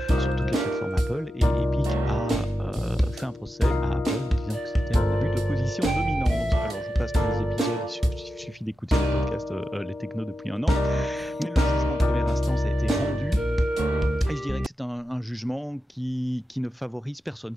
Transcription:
0.00 0.50 C5 medium
0.09 0.46 C2 medium
0.09 0.26 A#3 medium
0.09 0.26 D#4 medium
0.09 1.35 D#4 medium
0.09 1.35 F4 medium
0.09 0.26 G4 medium
0.09 1.36 A#4 medium
0.09 0.26 D5 medium
0.09 0.18 D#5 medium
0.09 kick medium
0.09 snare soft
0.09 closed hi-hat medium
0.18 1.39 F5 medium
0.53 0.74 A#3 medium
0.53 0.74 D#4 medium
0.53 0.75 G4 medium
0.53 1.20 A#4 medium
0.53 0.75 D5 medium
0.53 snare loud
0.53 closed hi-hat medium
0.97 kick medium
0.97 closed hi-hat medium
1.41 2.15 C2 loud
1.41 3.09 D#4 medium
1.41 3.10 F4 medium
1.41 3.10 A#4 medium
1.41 3.10 D5 medium
1.41 kick loud
1.41 closed hi-hat medium
1.84 2.02 A3 medium
1.84 2.03 D4 medium
1.84 2.04 F#4 medium
1.84 2.04 C#5 medium
1.84 closed hi-hat medium
2.02 2.27 A#3 medium
2.02 2.27 D#4 medium
2.02 2.27 G4 medium
2.02 2.28 D5 medium
2.29 2.67 G1 medium
2.29 snare loud
2.29 closed hi-hat medium
2.73 2.96 A#1 medium
2.73 open hi-hat medium
2.99 kick loud
3.17 closed hi-hat medium
3.46 muted fingered electric bass stroke soft
3.61 3.99 C2 medium
3.61 4.88 D#4 medium
3.61 4.88 F4 medium
3.61 4.89 A#4 medium
3.61 3.71 D#5 medium
3.61 kick medium
3.61 snare soft
3.61 closed hi-hat medium
3.71 4.92 F5 medium
4.05 snare loud
4.05 closed hi-hat medium
4.31 kick medium
4.50 5.86 D5 loud
4.50 closed hi-hat medium
4.75 kick medium
4.93 5.67 G1 loud
4.93 6.62 F4 medium
4.93 6.63 A4 medium
4.93 6.63 A#4 medium
4.93 6.63 C5 medium
4.93 kick loud
4.93 closed hi-hat medium
5.37 closed hi-hat medium
5.82 6.20 F1 medium
5.82 6.28 G5 loud
5.82 snare loud
5.82 closed hi-hat medium
6.26 6.48 A1 medium
6.26 6.73 E5 medium
6.26 kick medium
6.26 open hi-hat soft
6.52 6.65 A#3 soft
6.52 6.65 F4 medium
6.52 6.65 A4 medium
6.52 6.65 D5 medium
6.52 kick medium
6.70 8.04 D5 medium
6.70 closed hi-hat medium
6.96 muted fingered electric bass stroke soft
6.96 kick medium
7.14 7.52 G1 medium
7.14 7.31 A#3 medium
7.14 8.41 F4 medium
7.14 7.32 F4 medium
7.14 8.41 A4 medium
7.14 7.32 A4 medium
7.14 8.41 A#4 medium
7.14 8.42 D5 medium
7.14 7.33 D5 medium
7.14 kick medium
7.14 snare soft
7.14 closed hi-hat medium
7.58 7.80 A#3 medium
7.58 7.81 F4 medium
7.58 7.81 A4 medium
7.58 7.81 D5 medium
7.58 snare loud
7.58 closed hi-hat medium
8.03 kick medium
8.03 closed hi-hat medium
8.91 9.23 C2 loud
8.91 9.23 A#3 medium
8.91 9.23 D#4 loud
8.91 9.23 D#4 medium
8.91 9.23 G4 medium
8.91 9.23 A#4 medium
8.91 9.23 D5 medium
8.91 kick loud
8.91 snare loud
8.91 crash medium
10.68 11.00 C2 loud
10.68 10.99 A#3 medium
10.68 10.99 D#4 medium
10.68 11.00 D#4 medium
10.68 11.00 G4 medium
10.68 11.00 A#4 medium
10.68 11.00 D5 medium
10.68 kick loud
10.68 snare medium
10.76 11.04 D5 medium
11.56 11.88 C2 medium
11.56 11.88 A#3 medium
11.56 11.87 D#4 medium
11.56 11.88 D#4 medium
11.56 11.88 G4 medium
11.56 11.88 A#4 medium
11.56 11.89 D5 medium
11.56 kick loud
11.56 snare loud
11.56 crash medium
11.64 11.92 D5 medium
12.00 12.91 C2 medium
12.00 13.68 D#4 medium
12.00 13.69 F4 medium
12.00 13.69 A#4 medium
12.00 13.69 D5 medium
12.00 kick medium
12.00 closed hi-hat medium
12.26 snare soft
12.43 closed hi-hat medium
12.47 13.37 D5 loud
12.88 13.26 G1 medium
12.88 13.10 A#3 medium
12.88 13.10 D#4 medium
12.88 13.10 G4 medium
12.88 13.11 D5 medium
12.88 snare loud
12.88 closed hi-hat medium
13.32 13.54 A#1 medium
13.32 14.22 A#4 loud
13.32 kick medium
13.32 closed hi-hat medium
13.58 kick medium
13.77 14.15 D2 medium
13.77 14.00 A#3 medium
13.77 14.00 D#4 medium
13.77 14.01 G4 medium
13.77 14.01 D5 medium
13.77 closed hi-hat medium
14.02 kick medium
14.21 14.66 G4 medium
14.21 kick medium
14.21 closed hi-hat soft
14.49 14.63 C2 medium

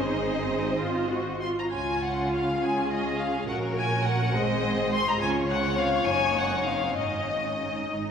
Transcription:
0.00 1.52 G#1 medium
0.00 1.42 C4 medium
0.00 0.72 D#4 medium
0.00 0.72 G#4 medium
0.00 1.23 C5 medium
0.00 1.38 D#5 medium
0.78 1.08 F4 medium
1.09 1.42 F#4 soft
1.41 1.73 F4 medium
1.41 1.48 C6 medium
1.59 1.65 A#5 medium
1.72 3.44 C#2 soft
1.72 3.45 C#3 soft
1.72 2.58 C#4 soft
1.72 2.57 F4 soft
1.72 2.58 F4 soft
1.72 2.03 G#5 medium
2.04 2.33 F#5 soft
2.34 2.62 F5 medium
2.60 3.47 C#4 soft
2.60 3.47 F4 soft
2.60 3.46 G#4 soft
2.60 2.91 G#5 medium
2.91 3.19 D#5 medium
3.19 3.49 F5 soft
3.47 4.33 A#1 soft
3.47 4.33 A#2 soft
3.47 4.33 C#4 soft
3.47 4.33 F#4 soft
3.47 4.33 A#4 medium
3.47 3.55 F#5 medium
3.77 4.05 G#5 medium
4.04 4.34 F#5 medium
4.35 5.21 G#1 soft
4.35 5.21 G#2 soft
4.35 5.21 C4 medium
4.35 5.21 G#4 medium
4.35 5.21 C5 medium
4.35 4.92 D#5 medium
4.93 5.06 C6 medium
5.08 5.21 A#5 medium
5.21 6.04 C#2 medium
5.21 6.04 C#3 soft
5.21 5.61 C#4 soft
5.21 6.04 F4 soft
5.21 6.99 C#5 medium
5.21 5.29 G#5 medium
5.50 5.78 F#5 medium
5.64 6.08 C4 soft
5.79 6.08 F5 medium
6.07 6.97 F#1 soft
6.07 6.97 F#2 soft
6.07 6.51 A#3 soft
6.07 6.97 D#4 soft
6.07 6.38 G#5 medium
6.37 6.68 F#5 medium
6.52 6.98 C4 soft
6.66 6.98 F5 medium
6.98 7.89 G#1 soft
6.98 7.89 G#2 soft
6.98 7.91 C#4 soft
6.98 7.89 D#4 soft
6.98 7.88 D#5 medium
6.98 8.10 D#5 soft
7.90 8.10 G#1 soft
7.90 8.10 G#2 soft
7.90 8.10 D#4 soft

